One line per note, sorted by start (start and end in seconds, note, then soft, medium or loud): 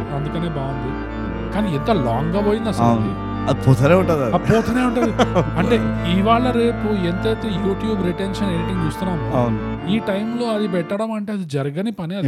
0.03 1.65 A1 medium
0.03 1.65 A2 medium
0.03 0.85 F4 medium
0.25 0.43 A3 soft
0.25 0.43 D4 soft
0.46 0.65 A3 medium
0.67 1.02 A3 soft
0.67 1.02 D4 soft
0.87 1.05 G4 medium
1.08 1.26 A3 soft
1.08 1.26 D4 soft
1.08 1.26 A4 medium
1.29 1.48 F3 soft
1.29 1.47 A#4 medium
1.50 1.67 A3 soft
1.50 1.68 D4 soft
1.50 1.68 C#5 medium
1.70 2.50 A1 medium
1.70 2.50 A2 medium
1.70 1.88 D5 medium
1.90 2.08 A3 soft
1.90 2.08 C#4 soft
1.90 2.08 C#5 medium
2.11 2.30 A3 soft
2.11 2.29 A#4 medium
2.32 2.50 A3 soft
2.32 2.50 C#4 soft
2.32 2.50 A4 medium
2.53 4.12 G1 medium
2.53 4.12 G2 medium
2.53 3.32 G4 medium
2.73 2.90 A#3 soft
2.73 2.91 D4 medium
2.94 3.12 G3 medium
3.15 3.49 A#3 soft
3.15 3.50 D4 soft
3.34 3.52 A4 medium
3.55 3.72 A#3 soft
3.55 3.72 D4 soft
3.55 3.72 A#4 medium
3.76 3.94 D3 medium
3.76 3.93 A4 medium
3.96 4.13 A#3 soft
3.96 4.13 D4 medium
3.96 4.13 C5 medium
4.16 4.94 G1 medium
4.16 4.94 G2 medium
4.16 4.94 A#4 medium
4.37 4.53 A#3 soft
4.37 4.54 E4 medium
4.57 4.74 E3 soft
4.77 4.94 A#3 soft
4.77 4.94 E4 medium
4.96 6.51 A1 medium
4.96 6.51 A2 medium
4.96 5.13 C5 loud
5.16 5.33 A3 medium
5.16 5.33 E4 soft
5.16 5.33 A#4 medium
5.35 5.53 A3 medium
5.35 5.52 A4 medium
5.55 5.89 A3 medium
5.55 5.89 E4 medium
5.55 5.73 A#4 medium
5.76 5.92 C5 medium
5.96 6.13 A3 soft
5.96 6.13 E4 medium
5.96 6.13 D5 medium
6.17 6.34 E3 medium
6.17 6.50 E5 medium
6.36 6.53 A3 medium
6.36 6.53 E4 medium
6.56 7.32 A1 medium
6.56 7.32 A2 medium
6.56 7.32 F5 loud
6.76 6.92 A3 medium
6.76 6.92 C4 medium
6.95 7.13 A3 medium
7.15 7.31 A3 medium
7.15 7.31 C4 medium
7.34 8.09 G1 medium
7.34 8.09 G2 medium
7.34 8.48 A4 loud
7.54 7.70 A#3 medium
7.54 7.70 D4 medium
7.74 7.91 D3 medium
7.93 8.10 A#3 medium
7.93 8.10 D4 medium
8.13 8.90 A1 medium
8.13 8.90 A2 medium
8.33 8.49 A3 medium
8.33 8.49 D4 medium
8.53 8.70 A3 medium
8.53 8.69 A#4 medium
8.73 8.89 A3 medium
8.73 8.90 D4 medium
8.73 8.90 G4 loud
8.93 9.74 A1 medium
8.93 9.74 A2 medium
8.93 9.74 A4 loud
9.12 9.30 A3 medium
9.12 9.30 C#4 medium
9.34 9.53 G3 medium
9.56 9.74 A3 medium
9.56 9.74 C#4 medium
9.77 9.95 D2 medium
9.77 9.95 D3 medium
9.77 10.94 F4 medium
9.99 10.17 A3 soft
9.99 10.17 D4 medium
10.21 10.40 A3 medium
10.43 10.80 A3 soft
10.43 10.80 D4 soft
10.86 10.94 A3 soft
10.86 10.94 D4 soft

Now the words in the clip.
అందుకనే బాగుంది. కానీ ఎంత లాంగ్గా పోయింది అసలు అది పోతూనే ఉంటుంది పోతూనే ఉంటది. అంటే ఇవాళ రేపు ఎంతైతే యూట్యూబ్ రిటెన్షన్ ఎడిటింగ్ చూస్తున్నామో ఈ టైంలో అది పెట్టడం అంటే అది జరగని పని అది.